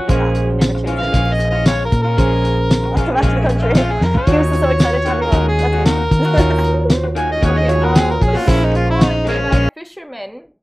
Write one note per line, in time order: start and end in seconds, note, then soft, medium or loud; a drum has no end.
0.08 1.10 A#1 loud
0.08 0.22 G#3 medium
0.08 0.50 G#3 medium
0.08 0.50 A#3 medium
0.08 2.14 C#4 medium
0.08 0.22 C#4 medium
0.08 0.50 C#4 medium
0.08 0.21 F4 loud
0.08 2.14 G#4 medium
0.08 0.50 G#4 medium
0.08 2.15 C5 medium
0.08 kick loud
0.08 closed hi-hat medium
0.22 muted clean electric guitar stroke medium
0.34 muted clean electric guitar stroke soft
0.34 closed hi-hat medium
0.61 muted clean electric guitar stroke soft
0.61 snare loud
0.61 closed hi-hat medium
0.61 tambourine loud
0.75 muted clean electric guitar stroke soft
0.86 0.95 F3 medium
0.86 1.01 G#3 medium
0.86 1.00 C#4 medium
0.86 0.95 C#4 medium
0.86 0.95 F4 medium
0.86 0.99 F4 medium
0.86 closed hi-hat medium
0.98 1.54 A#3 medium
0.98 1.35 F5 medium
0.98 muted clean electric guitar stroke soft
1.02 1.54 G#3 medium
1.02 1.54 C#4 medium
1.02 1.54 G#4 medium
1.02 snare soft
1.12 1.88 A#1 medium
1.12 1.27 G#3 medium
1.12 1.26 C#4 medium
1.12 1.25 F4 medium
1.12 kick medium
1.12 closed hi-hat medium
1.26 muted clean electric guitar stroke soft
1.34 1.49 D#5 medium
1.38 muted clean electric guitar stroke soft
1.38 closed hi-hat medium
1.50 1.65 F4 medium
1.50 1.66 D#5 medium
1.55 1.65 C#4 soft
1.65 1.82 G#3 medium
1.65 1.82 C#4 medium
1.65 1.83 F4 medium
1.65 1.84 C#5 medium
1.65 snare loud
1.65 closed hi-hat medium
1.65 tambourine loud
1.85 2.01 A#4 medium
1.91 2.17 A#2 medium
1.91 muted clean electric guitar stroke soft
1.91 kick medium
1.91 closed hi-hat medium
2.03 2.17 F4 soft
2.03 3.03 A#4 loud
2.07 2.17 C#4 soft
2.17 3.19 A#1 medium
2.17 2.32 G#3 medium
2.17 2.59 G#3 medium
2.17 2.59 A#3 medium
2.17 4.23 C#4 medium
2.17 2.31 C#4 medium
2.17 2.59 C#4 medium
2.17 2.30 F4 medium
2.17 4.24 G#4 medium
2.17 2.59 G#4 medium
2.17 4.24 C5 medium
2.17 kick loud
2.17 closed hi-hat medium
2.31 muted clean electric guitar stroke soft
2.44 muted clean electric guitar stroke soft
2.44 closed hi-hat medium
2.70 muted clean electric guitar stroke soft
2.70 snare loud
2.70 closed hi-hat medium
2.70 tambourine loud
2.84 muted clean electric guitar stroke soft
2.96 3.10 G#3 medium
2.96 3.04 G#3 medium
2.96 3.04 C#4 medium
2.96 3.10 C#4 medium
2.96 3.09 F4 medium
2.96 3.04 G#4 medium
2.96 kick medium
2.96 closed hi-hat medium
3.10 3.63 G#3 medium
3.10 3.63 A#3 medium
3.10 3.63 C#4 medium
3.10 3.63 G#4 medium
3.10 muted clean electric guitar stroke medium
3.22 3.97 A#1 loud
3.22 3.36 G#3 medium
3.22 3.37 C#4 medium
3.22 3.36 F4 medium
3.22 kick medium
3.22 closed hi-hat medium
3.37 muted clean electric guitar stroke medium
3.48 muted clean electric guitar stroke soft
3.48 closed hi-hat medium
3.62 3.74 C#4 soft
3.62 3.75 F4 medium
3.74 3.91 G#3 medium
3.74 3.92 C#4 medium
3.74 3.92 F4 medium
3.74 3.93 F4 medium
3.74 snare loud
3.74 closed hi-hat medium
3.74 tambourine loud
3.91 4.05 G#4 medium
4.01 4.15 F2 medium
4.01 4.16 A#4 medium
4.01 muted clean electric guitar stroke soft
4.01 snare medium
4.14 4.27 C#4 soft
4.14 4.27 F4 medium
4.14 5.18 C#5 loud
4.14 muted fingered electric bass stroke soft
4.14 floor tom medium
4.27 5.28 D#2 medium
4.27 4.42 D#3 medium
4.27 4.68 D#3 medium
4.27 4.42 A#3 medium
4.27 4.68 C#4 medium
4.27 4.42 C#4 medium
4.27 4.68 D#4 medium
4.27 6.33 F4 medium
4.27 6.33 F#4 medium
4.27 4.41 F#4 medium
4.27 6.33 C#5 medium
4.27 kick loud
4.27 closed hi-hat medium
4.42 muted clean electric guitar stroke soft
4.53 muted clean electric guitar stroke soft
4.53 closed hi-hat medium
4.80 muted clean electric guitar stroke soft
4.80 snare loud
4.80 closed hi-hat medium
4.80 tambourine loud
4.94 muted clean electric guitar stroke soft
5.05 5.20 D#3 medium
5.05 5.13 F#3 medium
5.05 5.20 A#3 medium
5.05 5.19 C#4 medium
5.05 5.13 D#4 medium
5.05 5.13 F#4 medium
5.05 5.19 F#4 medium
5.05 closed hi-hat medium
5.20 5.73 G#3 medium
5.20 5.73 C#4 medium
5.20 5.73 D#4 medium
5.20 5.73 G#4 medium
5.20 5.46 A#4 medium
5.20 muted clean electric guitar stroke soft
5.32 6.07 D#2 medium
5.32 5.46 D#3 medium
5.32 5.47 A#3 medium
5.32 5.46 C#4 medium
5.32 5.45 F#4 medium
5.32 kick medium
5.32 closed hi-hat medium
5.46 5.85 G#4 medium
5.46 muted clean electric guitar stroke soft
5.59 muted clean electric guitar stroke soft
5.59 closed hi-hat medium
5.73 5.84 A#3 soft
5.73 5.85 C#4 soft
5.73 5.85 F#4 medium
5.85 6.01 D#3 medium
5.85 6.02 A#3 medium
5.85 6.02 C#4 medium
5.85 6.02 F#4 medium
5.85 6.87 A#4 loud
5.85 snare loud
5.85 closed hi-hat medium
5.85 tambourine loud
6.11 6.36 D#3 medium
6.11 muted clean electric guitar stroke soft
6.11 kick medium
6.11 closed hi-hat medium
6.25 6.36 A#3 soft
6.25 6.37 C#4 soft
6.25 6.37 F#4 medium
6.36 7.38 D#2 medium
6.36 6.51 D#3 medium
6.36 6.78 D#3 medium
6.36 6.51 A#3 medium
6.36 6.78 C#4 medium
6.36 6.50 C#4 medium
6.36 6.78 D#4 medium
6.36 7.66 F4 medium
6.36 7.66 F#4 soft
6.36 6.49 F#4 medium
6.36 7.66 C#5 medium
6.36 kick loud
6.36 closed hi-hat medium
6.51 muted clean electric guitar stroke soft
6.63 muted clean electric guitar stroke soft
6.63 closed hi-hat medium
6.89 muted clean electric guitar stroke soft
6.89 snare loud
6.89 closed hi-hat medium
6.89 tambourine loud
7.04 muted clean electric guitar stroke soft
7.15 7.30 D#3 medium
7.15 7.24 F#3 medium
7.15 7.30 A#3 medium
7.15 7.29 C#4 medium
7.15 7.23 D#4 medium
7.15 7.24 F#4 medium
7.15 7.29 F#4 medium
7.15 7.30 G#5 medium
7.15 closed hi-hat medium
7.30 7.83 G#3 medium
7.30 7.83 C#4 medium
7.30 7.83 D#4 medium
7.30 7.83 G#4 medium
7.30 7.42 D#5 medium
7.30 muted clean electric guitar stroke soft
7.41 8.17 D#2 loud
7.41 7.56 D#3 medium
7.41 7.56 A#3 medium
7.41 7.56 C#4 medium
7.41 7.55 F#4 medium
7.41 7.60 C#5 medium
7.41 kick medium
7.41 closed hi-hat medium
7.57 7.71 D#5 medium
7.57 muted clean electric guitar stroke soft
7.68 8.47 F4 soft
7.68 8.47 F#4 soft
7.68 8.47 C#5 medium
7.68 7.86 C#5 medium
7.68 muted clean electric guitar stroke soft
7.68 closed hi-hat medium
7.82 7.94 A#3 soft
7.82 7.95 C#4 soft
7.82 7.94 F#4 soft
7.82 7.98 A#4 medium
7.94 8.11 D#3 medium
7.94 8.11 A#3 medium
7.94 8.12 C#4 medium
7.94 8.12 F#4 medium
7.94 8.09 G#4 medium
7.94 snare loud
7.94 closed hi-hat medium
7.94 tambourine loud
8.10 8.25 A#4 medium
8.21 8.34 A#1 loud
8.21 8.39 G#4 medium
8.21 muted clean electric guitar stroke soft
8.21 kick medium
8.21 closed hi-hat medium
8.34 8.46 A#3 soft
8.34 8.46 C#4 soft
8.34 8.51 F4 medium
8.34 8.47 F#4 soft
8.34 muted fingered electric bass stroke soft
8.46 9.48 A#1 loud
8.46 8.61 G#3 medium
8.46 8.87 G#3 medium
8.46 8.88 A#3 medium
8.46 9.69 C#4 medium
8.46 8.60 C#4 medium
8.46 8.87 C#4 medium
8.46 8.66 E4 loud
8.46 8.59 F4 medium
8.46 9.69 G#4 medium
8.46 8.87 G#4 medium
8.46 9.69 C5 medium
8.46 kick loud
8.46 closed hi-hat medium
8.61 8.74 D#4 medium
8.61 muted clean electric guitar stroke medium
8.72 8.88 F4 medium
8.72 muted clean electric guitar stroke soft
8.72 closed hi-hat medium
8.91 9.04 E4 medium
8.99 9.26 D#4 medium
8.99 muted clean electric guitar stroke soft
8.99 snare loud
8.99 closed hi-hat medium
8.99 tambourine loud
9.13 muted clean electric guitar stroke soft
9.25 9.32 G#3 medium
9.25 9.39 G#3 medium
9.25 9.32 C#4 medium
9.25 9.40 C#4 medium
9.25 9.38 F4 medium
9.25 9.32 G#4 medium
9.25 closed hi-hat medium
9.29 9.35 G#3 medium
9.29 9.36 A#3 medium
9.29 9.69 C#4 loud
9.38 9.69 G#3 medium
9.38 9.69 A#3 medium
9.38 9.69 C#4 medium
9.38 9.69 G#4 medium
9.38 muted clean electric guitar stroke soft
9.51 9.69 A#1 loud
9.51 9.65 G#3 medium
9.51 9.65 C#4 medium
9.51 9.63 F4 medium
9.51 kick medium
9.51 closed hi-hat medium
9.64 muted clean electric guitar stroke soft